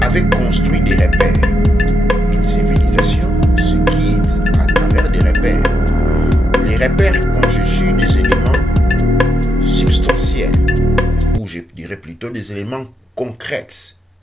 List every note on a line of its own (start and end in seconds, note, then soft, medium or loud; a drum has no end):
0.00 5.20 D#1 medium
0.00 5.17 F3 medium
0.00 5.17 G#3 medium
0.00 1.62 C#4 medium
0.00 5.17 G#4 medium
0.00 11.38 F5 medium
0.00 claves medium
0.00 shaker soft
0.10 shaker medium
0.32 cross-stick loud
0.54 shaker medium
0.91 claves soft
0.98 kick loud
0.98 shaker medium
1.13 claves medium
1.20 cross-stick loud
1.35 kick loud
1.43 cross-stick medium
1.43 claves medium
1.43 shaker medium
1.65 5.17 D#4 medium
1.65 kick loud
1.80 claves medium
1.80 shaker soft
1.88 shaker medium
2.10 cross-stick loud
2.32 shaker medium
2.76 kick loud
2.76 shaker medium
2.98 cross-stick loud
3.13 kick medium
3.21 shaker medium
3.43 kick loud
3.58 claves medium
3.58 shaker soft
3.66 shaker medium
3.87 cross-stick loud
4.10 shaker medium
4.24 kick medium
4.46 claves soft
4.54 kick loud
4.54 shaker medium
4.69 claves medium
4.76 cross-stick loud
4.91 kick loud
4.98 cross-stick medium
4.98 claves soft
4.98 shaker medium
5.21 11.38 D#1 medium
5.21 11.38 D#3 medium
5.21 11.38 A#3 medium
5.21 11.38 C#4 medium
5.21 11.38 F#4 medium
5.21 kick loud
5.35 claves medium
5.35 shaker soft
5.43 shaker medium
5.65 cross-stick loud
5.87 shaker medium
6.32 kick loud
6.32 shaker medium
6.54 cross-stick loud
6.69 kick medium
6.77 shaker medium
6.99 kick loud
7.14 claves medium
7.14 shaker soft
7.21 shaker medium
7.43 cross-stick loud
7.66 shaker medium
8.02 claves soft
8.10 kick loud
8.10 shaker soft
8.24 claves medium
8.32 cross-stick loud
8.46 kick medium
8.54 cross-stick medium
8.54 claves soft
8.54 shaker soft
8.76 kick loud
8.91 claves medium
8.91 shaker soft
8.98 shaker medium
9.20 cross-stick medium
9.43 shaker medium
9.87 kick loud
9.87 shaker medium
10.09 cross-stick loud
10.24 kick medium
10.32 shaker medium
10.54 kick loud
10.68 claves medium
10.68 shaker soft
10.76 shaker medium
10.98 cross-stick loud
11.20 shaker medium
11.35 kick medium